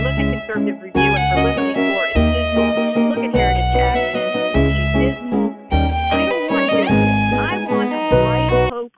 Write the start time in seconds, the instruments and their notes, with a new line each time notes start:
Already playing: upright bass C#2, violin E5
0.17 nylon-string guitar G#3 C#4 E4 G#4
0.55 nylon-string guitar G#3 C#4 E4 G#4
0.94 upright bass C#2, nylon-string guitar C#3 F#3 C#4 F#4 A#4, violin G#5
1.16 violin F#5
1.34 nylon-string guitar F#3 C#4 F#4 A#4, violin D#5
1.56 nylon-string guitar F#3 C#4 F#4 A#4, violin C#5
1.75 nylon-string guitar F#3 C#4 F#4 A#4, violin E5
2.15 upright bass D#2, nylon-string guitar D#3 A#3 D#4 G4 A#4, violin D#5
2.55 nylon-string guitar A#3 D#4 G4 A#4
2.75 nylon-string guitar A#3 D#4 G4 A#4
2.95 nylon-string guitar A#3 D#4 G4 A#4
3.15 nylon-string guitar A#3 D#4 G4 A#4
3.33 upright bass B1, nylon-string guitar B2 D#3 F#3 B3 D#4 B4, violin F#5
3.58 violin F#5
3.73 nylon-string guitar F#3 B3 D#4 B4
3.94 nylon-string guitar F#3 B3 D#4 B4, violin E5
4.13 nylon-string guitar F#3 B3 D#4 B4, violin D#5
4.34 nylon-string guitar F#3 B3 D#4 B4
4.53 upright bass C#2, nylon-string guitar C#3 G#3 C#4 E4 G#4, violin E5
4.94 nylon-string guitar G#3 C#4 E4 G#4
5.32 nylon-string guitar G#3 C#4 E4 G#4
5.71 upright bass D#2, nylon-string guitar D#3 G3 C#4 D#4 A#4, violin G5
5.91 violin G5
6.11 nylon-string guitar G3 C#4 D#4 A#4, violin D#5
6.31 violin B4
6.50 nylon-string guitar G3 C#4 D#4 A#4, violin C#5
6.68 nylon-string guitar G3 C#4, violin D#5
6.73 nylon-string guitar D#4 A#4
6.88 upright bass G#1, nylon-string guitar G#2 D#3 G#3 B3 D#4 G#4, violin G#5
7.31 nylon-string guitar G#3 B3 D#4 G#4
7.50 nylon-string guitar G#3 B3 D#4 G#4
7.69 nylon-string guitar G#3 B3 D#4 G#4, violin B3
7.91 violin D#4
8.11 upright bass B1, nylon-string guitar B2 D#3 F#3 B3 D#4 B4
8.49 nylon-string guitar F#3 B3 D#4 B4, violin F#4